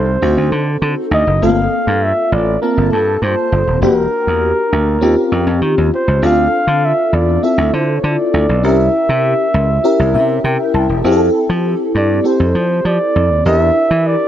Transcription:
Already playing: C2 C4 D#4 G4 A4 C5
0.22 D2 C4 D#4 F#4 A4
0.37 D2
0.52 D3
0.82 D3
1.11 D2 D#5
1.27 F#1
1.42 G1 A3 C4 F4 A4 F5
1.49 A#3
1.87 G2
2.03 E5
2.32 A1 D5
2.62 A#3 C4 F4 A#4 A5
2.77 G1
2.92 G2 A4
3.22 G2 C5
3.52 G1
3.67 D#1
3.82 E1 A#3 D4 F#4 G4 A#4
4.27 E2
4.73 D2
5.01 D#2 C4 C#4 F4 G4
5.32 F2
5.47 F2
5.62 D#3
5.78 D#2
5.95 C5
6.08 C#2
6.22 D2 C4 D4 F4 A4 F5
6.67 D3
6.85 E5
7.13 E2 D5
7.43 C4 E4 F4 A4 E5
7.58 D2
7.73 D3 C5
7.98 C#5
8.04 D3 D5
8.34 D2
8.49 B1
8.63 C2 C#4 E4 G4 A#4 E5
9.09 C3
9.54 C#2
9.84 C#4 E4 G4 A#4
9.99 C2
10.14 C3 E5
10.44 C3 G5
10.74 C2 A5
10.89 E1
11.04 F2 C4 E4 G4 G#4
11.12 A4
11.49 F3
11.95 G2 D5
12.24 C4 E4 G4 A4 C5
12.40 F2
12.55 F3
12.85 F3 D5
13.16 F2
13.30 D#2
13.45 E2 D4 E4 G4 A#4 E5
13.91 E3
14.06 D5

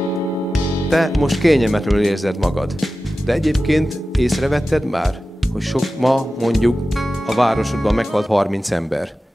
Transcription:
Already playing: F#3 C#4 E4 G#4 A4
0.53 F#1 F#3 C#4 E4, kick, crash
0.57 G#4 A4
0.92 closed hi-hat
1.15 G#1, kick
1.29 snare, closed hi-hat
1.67 closed hi-hat
1.91 kick
2.04 closed hi-hat
2.43 F#1, kick, closed hi-hat
2.79 snare, closed hi-hat
3.05 G#1, snare
3.17 G1, closed hi-hat
3.42 snare
3.53 F#1 F#3 C#4 E4, kick, closed hi-hat
3.58 G#4 A4
3.92 closed hi-hat
4.15 E1, kick
4.29 snare, closed hi-hat
4.67 closed hi-hat
5.05 kick, closed hi-hat
5.43 A1, kick, closed hi-hat
5.66 E4 C#5
5.79 snare, closed hi-hat
6.04 C#4 A4, snare
6.18 B3 G#4, closed hi-hat
6.40 A3 F#4, snare, closed hi-hat
6.52 F#1 F#3 C#4, kick, closed hi-hat
6.57 G#4 A4
6.91 kick, closed hi-hat
6.96 C#4
7.14 closed hi-hat
7.29 muted fingered electric bass stroke, cross-stick, closed hi-hat
7.55 C#2
7.67 closed hi-hat
7.90 kick
8.04 closed hi-hat
8.08 D#4

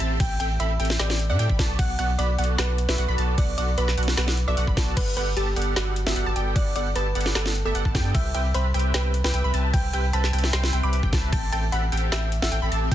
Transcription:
Already playing: E5
0.00 A1 C4 G4 A4 E5 A5, closed hi-hat
0.20 A1 C4 G4 A4 E5 G5, kick, closed hi-hat, crash
0.40 A1 C4 G4 A4 E5 G5, closed hi-hat
0.60 A1 C4 G4 A4 E5 B5, closed hi-hat
0.80 A1 C4 G4 A4 E5 G5, closed hi-hat
0.85 closed hi-hat
0.90 snare
0.99 A1 C4 G4 A4 D5 E5 G5, snare, closed hi-hat
1.10 snare
1.19 closed hi-hat
1.30 A2 C4 G4 A4 D5 E5 F#5
1.39 A2 C4 G4 A4 E5 G5, closed hi-hat
1.50 A1 C4 G4 A4 E5 B5, kick
1.59 B1 B3 F#4 A4 D5 A5, kick, snare, closed hi-hat
1.79 B1 B3 F#4 A4 D5 F#5, kick, closed hi-hat, crash
1.99 B1 B3 F#4 A4 D5 F#5, closed hi-hat
2.19 B1 B3 F#4 A4 D5 B5, closed hi-hat
2.39 B1 B3 F#4 A4 D5 F#5, closed hi-hat
2.44 closed hi-hat
2.58 B1 B3 F#4 A4 B4 D5 F#5, snare, closed hi-hat
2.78 closed hi-hat
2.89 B1 B3 F#4 A4 B4 D5 E5, snare
2.98 B1 B3 F#4 A4 D5 F#5, closed hi-hat
3.09 B1 B3 F#4 A4 D5 B5
3.18 B1 B3 F#4 A4 D5 A5, closed hi-hat
3.38 B1 B3 F#4 A4 D5 F#5, kick, closed hi-hat, crash
3.58 B1 B3 F#4 A4 D5 F#5, closed hi-hat
3.78 B1 B3 F#4 A4 B4 D5 B5, closed hi-hat
3.88 snare
3.97 B1 B3 F#4 A4 D5 F#5, closed hi-hat
4.03 closed hi-hat
4.08 snare
4.17 B1 B3 F#4 A4 B4 D5 F#5, snare, closed hi-hat
4.28 snare
4.37 closed hi-hat
4.48 B1 B3 F#4 A4 D5 E5
4.57 B1 B3 F#4 A4 D5 F#5, closed hi-hat
4.67 B1 B3 F#4 A4 D5 B5, kick
4.77 B1 B3 F#4 A4 D5 A5, kick, snare, open hi-hat
4.97 G1 B3 G4 A4 B4 D5 F#5, kick, closed hi-hat, crash
5.17 G1 B3 G4 A4 B4 D5 F#5, closed hi-hat
5.37 G1 B3 G4 A4 D5 A5, closed hi-hat
5.56 G1 B3 G4 A4 D5 F#5, closed hi-hat
5.62 closed hi-hat
5.76 G1 B3 F#4 G4 A4 D5 F#5, snare, closed hi-hat
5.96 closed hi-hat
6.07 G1 B3 F#4 G4 A4 D5 E5, snare
6.16 G1 B3 G4 A4 D5 F#5, closed hi-hat
6.26 G1 B3 G4 A4 D5 A5
6.36 G1 B3 G4 A4 D5 G5, closed hi-hat
6.56 G1 B3 G4 A4 D5 F#5, kick, closed hi-hat, crash
6.76 G1 B3 G4 A4 D5 F#5, closed hi-hat
6.96 G1 B3 G4 A4 B4 D5 A5, closed hi-hat
7.15 G1 B3 G4 A4 D5 F#5, closed hi-hat
7.21 closed hi-hat
7.26 snare
7.35 G1 B3 G4 A4 D5 F#5, snare, closed hi-hat
7.46 snare
7.55 closed hi-hat
7.65 G1 B3 G4 A4 D5 E5
7.75 G1 B3 G4 A4 D5 F#5, closed hi-hat
7.85 G1 B3 G4 A4 D5 A5, kick
7.95 G2 B3 G4 A4 D5 G5, kick, snare, closed hi-hat
8.15 C2 C4 G4 B4 E5 G5, kick, closed hi-hat, crash
8.35 C2 C4 G4 B4 E5 G5, closed hi-hat
8.54 C2 C4 G4 B4 C5 E5 B5, closed hi-hat
8.74 C2 C4 G4 B4 E5 G5, closed hi-hat
8.79 closed hi-hat
8.94 C2 C4 G4 B4 E5 G5, snare, closed hi-hat
9.14 closed hi-hat
9.24 C2 C4 G4 B4 E5 G5, snare
9.34 C2 C4 G4 B4 E5 G5, closed hi-hat
9.44 C2 C4 G4 B4 E5 B5
9.54 C2 C4 G4 B4 E5 A5, closed hi-hat
9.74 C2 C4 G4 B4 E5 G5, kick, closed hi-hat, crash
9.93 C2 C4 G4 B4 E5 G5, closed hi-hat
10.13 C2 C4 G4 B4 E5 A5 B5, closed hi-hat
10.24 snare
10.33 C2 C4 G4 B4 E5 G5, closed hi-hat
10.39 closed hi-hat
10.44 snare
10.53 C2 C4 G4 B4 E5 G5 C6, snare, closed hi-hat
10.64 snare
10.73 C2 C4 G4 B4 E5 G5, closed hi-hat
10.83 C2 C4 G4 B4 E5 B5 D6
10.93 closed hi-hat
11.03 C2 C4 G4 B4 E5 G5, kick
11.13 C2 C4 G4 B4 E5 A5, kick, snare, closed hi-hat
11.33 A1 C4 G4 A4 E5 G5 A5, kick, closed hi-hat, crash
11.52 A1 C4 G4 A4 E5 G5 A5, closed hi-hat
11.72 A1 C4 G4 A4 E5 F#5 B5, closed hi-hat
11.92 A1 C4 G4 A4 E5 G5, closed hi-hat
11.97 closed hi-hat
12.12 A1 C4 G4 A4 E5 G5, snare, closed hi-hat
12.32 closed hi-hat
12.42 A1 C4 G4 A4 E5 F#5, snare
12.52 A1 C4 G4 A4 E5 G5, closed hi-hat
12.62 A1 C4 G4 A4 E5 B5
12.72 A1 C4 G4 A4 E5 A5, closed hi-hat

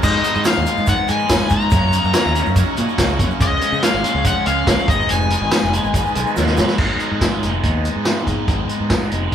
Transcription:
0.02 G#2 D#3 G#3 B3 D#4 G#4 B4 D#5, kick, crash, shaker
0.23 G#2 D#3 G#3 B3 D#4, closed hi-hat, shaker
0.35 G#2, shaker
0.44 G#2 D#3 G#3 B3 D#4 F5, snare, closed hi-hat, tambourine, shaker
0.57 D#2
0.65 G#2 D#3 G#3 B3 D#4, closed hi-hat, shaker
0.77 G#2, shaker
0.87 G#2 D#3 G#3 B3 D#4 F#5, kick, closed hi-hat, shaker
1.08 G#2 D#3 G#3 B3 D#4 G#5, closed hi-hat, shaker
1.19 shaker
1.29 G#2 D#3 G#3 B3 D#4, kick, snare, closed hi-hat, tambourine, shaker
1.40 shaker
1.49 G#2 D#3 G#3 B3 D#4 A#5, kick, closed hi-hat, shaker
1.60 shaker
1.71 F#2 C#3 F#3 A#3 D#4 F#4 A#4 C#5, kick, closed hi-hat, shaker
1.75 C#4
1.93 F#2 C#3 F#3 A#3 C#4, closed hi-hat, shaker
2.03 F#2, shaker
2.14 F#2 C#3 F#3 A#3 C#4, snare, closed hi-hat, tambourine, shaker
2.26 D#2
2.35 F#2 C#3 F#3 A#3 C#4, snare, closed hi-hat, shaker
2.46 F#2, shaker
2.56 F#2 C#3 F#3 A#3 C#4, kick, closed hi-hat, shaker
2.76 F#2 A#2 C#3 F#3 A#3 C#4, closed hi-hat, shaker
2.89 shaker
2.98 C#2 F#2 C#3 F#3 A#3 C#4, kick, snare, closed hi-hat, tambourine, shaker
3.09 shaker
3.19 F#2 C#3 F#3 A#3 C#4, kick, closed hi-hat, shaker
3.30 shaker
3.40 C#2 C#3 F3 G#3 C#4 F4 G#4 C#5 D#5, kick, closed hi-hat, shaker
3.60 C#3 F3 G#3 C#4, closed hi-hat, shaker
3.72 C#3, shaker
3.82 C#3 F3 G#3 C#4 F5, snare, closed hi-hat, tambourine, shaker
3.94 G#1
4.03 C#3 F3 G#3 C#4, snare, closed hi-hat, shaker
4.15 C#2
4.24 C#3 F3 G#3 C#4 F#5, kick, closed hi-hat, shaker
4.46 C#2 C#3 F3 G#3 C#4 F5, closed hi-hat, shaker
4.67 C#2 C#3 F3 G#3 C#4, kick, snare, closed hi-hat, tambourine, shaker
4.79 shaker
4.86 G#1 G#2 D#3 G#3 B3 D#4 G#4 B4 D#5, kick, closed hi-hat
4.90 D#4, shaker
5.00 shaker
5.09 F1 G#2 D#3 G#3 B3 D#4 G#5, closed hi-hat, shaker
5.30 G#2 D#3 G#3 B3 D#4, closed hi-hat, shaker
5.42 G#1
5.51 G#2 D#3 G#3 B3 D#4, snare, closed hi-hat, tambourine, shaker
5.63 F1, shaker
5.72 G#2 D#3 G#3 B3 D#4, closed hi-hat, shaker
5.84 G#1, shaker
5.93 G#2 D#3 G#3 B3 D#4, kick, closed hi-hat, shaker
6.07 shaker
6.15 B1 G#2 D#3 G#3 B3 D#4, closed hi-hat, shaker
6.27 shaker
6.36 D#2 G#2 D#3 G#3 B3 D#4, snare, shaker
6.47 snare, shaker
6.57 G#1 G#2 D#3 G#3 B3 D#4, snare, shaker
6.68 snare, shaker
6.78 G#1 G#2 D#3 G#3 B3 D#4, kick, crash
7.00 G#3 B3 D#4, closed hi-hat
7.12 G#2
7.21 G#2 D#3 G#3 B3 D#4, kick, snare, closed hi-hat, tambourine
7.42 F1 G#3 B3 D#4, snare, closed hi-hat
7.62 D#2 G#2 D#3 G#3 B3 D#4, kick, closed hi-hat
7.83 G#3 B3 D#4, closed hi-hat
7.96 G#2
8.05 G#2 D#3 G#3 B3 D#4, snare, closed hi-hat, tambourine
8.25 G#2 G#3 B3 D#4, kick, closed hi-hat
8.47 G#1 G#2 D#3 G#3 B3 D#4, kick, closed hi-hat
8.68 G#3 B3 D#4, closed hi-hat
8.80 G#2
8.89 G#2 D#3 G#3 B3 D#4, kick, snare, closed hi-hat, tambourine
9.10 F1 G#3 B3 D#4, closed hi-hat
9.31 G#2

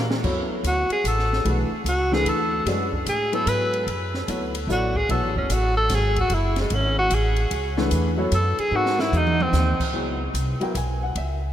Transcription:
Already playing: A#2 E3 D#4 G#4 B4
0.11 snare
0.23 F#2 F#3 B3 E4 A4 C#5, kick, crash
0.50 muted upright bass stroke
0.63 D2 F#4, hi-hat pedal, ride
0.90 G#4, muted upright bass stroke, ride
1.04 A1 A4, hi-hat pedal, ride
1.19 snare
1.33 snare
1.45 B1 E3 A3 D4 G#4 B4, ride
1.71 muted upright bass stroke
1.84 C#2, hi-hat pedal, ride
1.89 F#4
2.12 E3 A3 D4 G#4 A4 B4, snare
2.25 D2 A4, ride
2.66 F#2 G#3 C#4 F#4 B4 D5, snare, ride
2.93 kick
3.06 A2 G#4, hi-hat pedal, ride
3.32 F#3 B3 E4 A4 B4, ride
3.46 G#2 B4, hi-hat pedal, ride
3.73 ride
3.87 F#2, ride
4.14 snare
4.28 D2 F#3 B3 E4 A4 C#5, hi-hat pedal, ride
4.55 ride
4.67 A1 F#3 B3 E4 A4 D5, hi-hat pedal
4.72 F#4
4.95 G#4, kick
5.09 B1 F#3 B3 E4 A4 C#5, ride
5.23 A1
5.36 F#1 C#4, kick
5.49 A1 F#4, hi-hat pedal, ride
5.77 A4
5.89 G#1, snare, hi-hat pedal, ride
5.95 G#4
6.16 kick, ride
6.20 F#4
6.30 F#1, ride
6.34 E4
6.56 snare, ride
6.60 G#3
6.70 G#1, ride
6.75 C#4
6.99 F#4
7.10 A1, hi-hat pedal, ride
7.15 G#4
7.36 ride
7.51 C#2, ride
7.77 E3 A3 D4 G#4 B4, snare
7.91 E2, hi-hat pedal, ride
8.17 F#3 B3 E4 A4 C#5
8.32 F#2 A4, hi-hat pedal, ride
8.59 G#4, muted upright bass stroke, ride
8.71 G#2 G#3 C4 D#4 F#4 A#4
8.76 F#4
8.86 snare
8.99 E4, snare
9.12 E2, hi-hat pedal, mid tom
9.17 D#4
9.27 mid tom
9.40 C4, mid tom
9.53 D#2, snare, hi-hat pedal
9.80 kick, crash
9.93 C#2 F#3 B3 E4 G#4
10.34 C2, hi-hat pedal, ride
10.60 F#3 B3 E4 A#4 G5, muted upright bass stroke, ride
10.75 B1 G#5, hi-hat pedal, ride
11.03 F#5
11.15 C#2 E5, ride

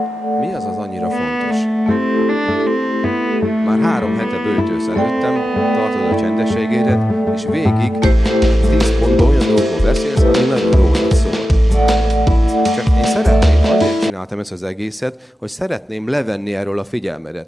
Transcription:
Already playing: A3 A4 D5 F#5, downlifter
1.13 B3
1.51 A3
1.86 A3 C4 E4 G4
1.91 A4
2.29 D4
2.48 A3
2.60 D4
2.67 C4
3.04 B3 E4
3.42 A3
3.82 G3
4.02 A3
4.21 B3
4.58 A3 E4
4.94 A3 A4 D5
4.98 C4 G5
5.36 B3
5.56 A3
6.11 A3 E4
6.50 A3
6.88 A2
7.10 A3
7.27 A3
7.48 A3
7.65 A2
8.02 A1 A3 E4 G4 C5, kick, ride, shaker
8.25 snare, shaker
8.42 A1, snare, ride
8.61 A3 E4 G4, shaker
8.66 C5
8.80 snare, ride, triangle, shaker
9.03 shaker
9.19 A1 E4, kick, ride
9.40 snare, shaker
9.57 A3, ride, shaker
9.79 E1, shaker
9.96 ride
10.16 A3 E4 G4, kick, shaker
10.20 B4
10.34 snare, ride, shaker
10.56 snare, shaker
10.73 C2 E4, kick, ride
10.95 snare, shaker
11.11 A3, kick, ride, shaker
11.33 snare, shaker
11.50 A1, kick, ride
11.70 A3 A4 D5, shaker
11.74 F#5
11.88 snare, ride, triangle, shaker
12.10 ride, shaker
12.27 A1 E4, kick, ride
12.48 shaker
12.65 A3, ride, shaker
12.87 kick, shaker
13.04 snare, ride
13.23 A1 A3 A4 D5, triangle, shaker
13.27 E5
13.42 D2, snare, ride, shaker
13.64 snare, shaker
13.80 E4, open hi-hat
14.02 snare, shaker

